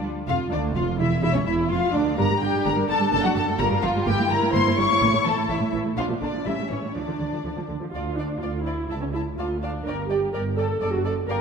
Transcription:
0.03 cello section G3
0.28 double bass section F1, cello section F2, viola section F4, violin section F4 F5
0.52 cello section D2, double bass section D2, viola section D4, violin section D4 D5
0.75 double bass section F1, cello section F2, violin section F4 F5, viola section F4
0.99 double bass section E1, cello section E2, viola section E4, violin section E4 E5
1.23 double bass section E1, cello section E2, viola section E4, violin section E4 E5
1.35 cello section C#2, violin section C#4 C#5, viola section C#4
1.46 double bass section E1, cello section E2, violin section E4 E5, viola section E4
1.70 double bass section F1, cello section F2, viola section F4, violin section F4 F5
1.94 double bass section D2, cello section D2, viola section D4, violin section D4 D5
2.18 double bass section G1, cello section G2, viola section G3 D4, violin section A#4 A#5
2.30 cello section G2, viola section G3
2.42 double bass section G1, cello section G2, viola section D3, violin section G4 G5
2.53 cello section G2, viola section G3
2.65 double bass section G1, cello section G2, viola section G3, violin section A#4 A#5
2.77 cello section G2, viola section G3
2.89 double bass section G1, cello section G2, viola section D3, violin section A4 A5
3.00 cello section G2, viola section G3
3.12 double bass section F#1, cello section F#2, viola section A3, violin section A4 A5
3.24 cello section F#2, viola section A3, violin section F#4 F#5
3.35 double bass section F#1, cello section F#2, viola section F#3, violin section A4 A5
3.48 cello section F#2, viola section A3
3.59 double bass section G1, cello section G2, viola section G3 F4, violin section A#4 A#5
3.71 cello section G2, viola section G3
3.82 double bass section G1, cello section G2, viola section F3, violin section F4 F5
3.94 cello section G2, viola section G3
4.06 double bass section G1, cello section G2, viola section A#3 E4, violin section G4 G5
4.18 cello section G2, viola section A#3
4.30 double bass section G1, cello section G2, viola section G3, violin section A#4 A#5
4.42 cello section G2, viola section A#3
4.54 double bass section G1, cello section G2, viola section A#3, violin section C5 C6
4.66 cello section G2, viola section A#3
4.78 double bass section G1, cello section G2, viola section G3, violin section C#5 C#6
4.90 cello section G2, viola section A#3
5.02 double bass section A1, cello section A2, viola section A3
5.14 cello section A2, viola section A3
5.25 double bass section A1, cello section A2, viola section E3, violin section A4 A5
5.37 cello section A2, viola section A3
5.49 double bass section A1, cello section A2, viola section A3, violin section E4 E5
5.61 cello section A2, viola section A3
5.73 double bass section A1, cello section A2, viola section E3
5.85 cello section A2, viola section A3
5.96 double bass section A#1, cello section A#2, viola section F3 D4, violin section F4 F5
6.08 cello section A#2, viola section F3
6.21 double bass section A#1, cello section A#2, viola section D3, violin section D4 D5
6.33 cello section A#2, viola section F3
6.46 double bass section A1, cello section A2, viola section G3 C#4, violin section E4 E5
6.59 cello section A2, viola section G3
6.71 double bass section A1, cello section A2, viola section E3, violin section C#4 C#5
6.82 cello section A2, viola section G3
6.95 double bass section D2, cello section D3, viola section F3 D4, violin section D4 D5
7.07 cello section D3, viola section F3
7.20 double bass section D2, viola section D3, cello section D3
7.32 cello section D3, viola section F3
7.44 double bass section D2, cello section D3, viola section F3
7.56 cello section D3, viola section F3
7.68 double bass section D2, viola section D3, cello section D3
7.81 cello section D3, viola section F3
7.93 cello section D2, double bass section D2, viola section F4, violin section D5 F5
8.17 viola section D4, violin section D5 F5
8.41 cello section D2, double bass section D2, viola section F4, violin section D5 F5
8.65 viola section E4, violin section D5 F5
8.89 cello section C#2, double bass section C#2, viola section E4, violin section E5 A5
9.02 viola section C#4
9.13 viola section E4, violin section E5 A5
9.38 double bass section D2, cello section D2, viola section F4, violin section D5 F5 A5
9.62 viola section D4, violin section D5 F5 A5
9.86 double bass section G1, cello section G2, viola section A#4, violin section D5 G5
10.10 viola section G4, violin section D5 G5
10.34 double bass section G1, cello section G2, viola section A#4, violin section D5 G5
10.57 viola section A4, violin section D5 G5
10.81 double bass section F#1, cello section F#2, viola section A4, violin section D5 A5
10.93 viola section F#4
11.05 viola section A4, violin section D5 A5
11.28 double bass section G1, cello section G2, viola section A#4, violin section D5 F5 G5

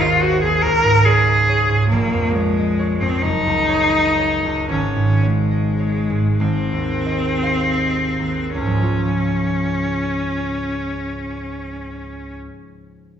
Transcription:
Already playing: harp G#1 D#2 C5
0.01 cello F4, harp C#5
0.20 cello F#4, harp C5
0.43 harp D#2, cello G#4
0.62 harp C#2, cello A#4
0.84 harp G#2
1.04 cello G#4, harp C#5
1.27 harp D#5
1.49 harp C#5
1.69 harp G#2
1.89 harp A#1, cello A#3
2.13 harp F2
2.32 cello G#3, harp C#5
2.58 harp D#5
2.79 harp C#5
3.01 harp F2, cello C4
3.22 harp F#1, cello D#4
3.46 harp C#2
3.69 harp C#5
3.93 harp D#5
4.19 harp C#5
4.44 harp C#2
4.69 harp G#1, cello C#4
4.96 harp G#2
5.23 cello G#3, harp C#5
5.51 harp D#5
5.79 harp C#5
6.10 harp G#2
6.40 harp G#1, cello C4
6.72 harp D#2
7.06 harp D#5
7.43 harp F5
7.81 harp D#5
8.19 harp D#2
8.55 harp C#2, cello C#4
8.61 harp G#2
8.66 harp F3
8.71 harp G#3
8.77 harp C#4
8.83 harp F4

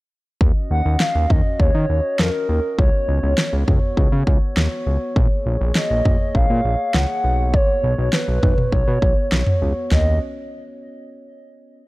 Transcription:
0.41 analog synth bass D#2, glass harmonica C#4 F#4 D#5, kick
0.71 analog synth bass D#2, soft synth lead F#5
0.85 analog synth bass D#2
1.00 soft synth lead F5, snare
1.15 analog synth bass D#2
1.30 analog synth bass D#2, soft synth lead D#5, kick, mid tom
1.60 analog synth bass D#2, soft synth lead C#5, kick
1.75 analog synth bass D#3
1.89 analog synth bass D#2
2.19 analog synth bass F2, soft synth lead A#4, snare
2.49 analog synth bass D#2
2.78 analog synth bass C#2, glass harmonica B3 C#5, soft synth lead C#5, kick
3.08 analog synth bass C#2
3.23 analog synth bass C#2
3.38 snare
3.53 analog synth bass C#2
3.68 analog synth bass C#2, kick, mid tom
3.97 analog synth bass C#2, kick
4.12 analog synth bass C#3
4.27 analog synth bass C#2, kick
4.57 analog synth bass D#2, snare
4.86 analog synth bass C#2
5.16 analog synth bass A#1, glass harmonica A#3 G#4 C#5, kick
5.46 analog synth bass A#1
5.61 analog synth bass A#1
5.75 soft synth lead D#5, snare
5.90 analog synth bass A#1
6.05 analog synth bass A#1, kick, mid tom
6.35 analog synth bass A#1, soft synth lead F5, kick
6.50 analog synth bass A#2
6.65 analog synth bass A#1
6.94 analog synth bass C#2, soft synth lead F#5, snare
7.24 analog synth bass B1, glass harmonica B3 F#4
7.54 soft synth lead C#5, kick
7.84 analog synth bass B1
7.98 analog synth bass B1
8.13 soft synth lead B4, snare
8.28 analog synth bass B1
8.43 analog synth bass B1, kick, mid tom
8.58 mid tom
8.72 analog synth bass B1, soft synth lead C#5, kick
8.88 analog synth bass B2
9.02 analog synth bass B1, kick
9.32 analog synth bass B1, snare
9.47 mid tom
9.62 analog synth bass C#2
9.91 analog synth bass D#2, glass harmonica C#4 F#4 D#5, soft synth lead D#5, snare, floor tom

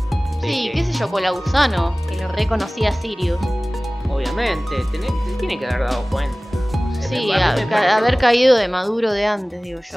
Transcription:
Already playing: 808-style bass G#1, string section D#4 F#4
0.12 808-style bass D#2, string section D#3 A#4, synth bell G#5, kick, closed hi-hat
0.32 closed hi-hat
0.43 808-style bass A#2, synth bell A#5, cross-stick
0.53 synth bell G#5, closed hi-hat
0.74 808-style bass A#2, kick
0.95 synth bell A#5, snare, clap, closed hi-hat
1.05 808-style bass F#3
1.15 synth bell C#6, closed hi-hat
1.36 synth bell D#6, closed hi-hat
1.46 808-style bass D#2, kick
1.57 closed hi-hat
1.64 closed hi-hat
1.70 closed hi-hat
1.77 808-style bass D#2, synth bell A#5, kick, closed hi-hat
1.98 closed hi-hat
2.03 closed hi-hat
2.08 cross-stick, closed hi-hat
2.14 closed hi-hat
2.19 cross-stick, closed hi-hat
2.39 808-style bass D#2, kick, closed hi-hat
2.60 snare, clap, closed hi-hat
2.81 808-style bass D#2, synth bell A#5, kick, closed hi-hat
2.91 snare, closed hi-hat
3.01 closed hi-hat
3.22 808-style bass D#2, kick, open hi-hat
3.40 808-style bass G#1, synth keys G#3 F#4, string section G#3 B4, synth bell G#5, kick, closed hi-hat
3.45 synth keys B4
3.64 closed hi-hat
3.74 synth bell A#5, cross-stick
3.84 synth bell G#5, closed hi-hat
4.05 808-style bass G#1, kick
4.25 synth bell B5, snare, clap, closed hi-hat
4.46 synth bell C#6, closed hi-hat
4.67 synth bell D#6, closed hi-hat
4.77 808-style bass G#1, kick
4.88 closed hi-hat
4.95 closed hi-hat
5.01 closed hi-hat
5.08 808-style bass G#1, synth bell B5, kick, closed hi-hat
5.29 closed hi-hat
5.39 cross-stick, closed hi-hat
5.50 closed hi-hat
5.70 808-style bass G#1, kick, closed hi-hat
5.91 snare, clap, closed hi-hat
6.12 808-style bass G#1, synth bell B5, kick, closed hi-hat
6.19 closed hi-hat
6.26 closed hi-hat
6.32 closed hi-hat
6.52 808-style bass G#1, synth keys G#3 F#4 B4, kick, open hi-hat
6.71 808-style bass D#2, synth keys D#3 A#3, string section D#3 D#4 F#4 A#4, synth bell G#5, kick, closed hi-hat
6.76 synth keys F#4
6.95 closed hi-hat
7.05 808-style bass A#2, synth bell A#5, cross-stick
7.15 synth bell G#5, closed hi-hat
7.36 808-style bass A#2, kick
7.57 synth bell A#5, snare, clap, closed hi-hat
7.67 808-style bass F#3
7.77 synth bell C#6, closed hi-hat
7.98 synth bell D#6, closed hi-hat
8.08 808-style bass D#2, kick
8.19 closed hi-hat

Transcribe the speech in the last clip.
de Sí, que, qué sé yo, Colagusano, que lo reconocía Sirius. obviamente, te tiene que haber dado cuenta. No sé, Sí, me- a a- haber como- caído de maduro de antes, digo yo.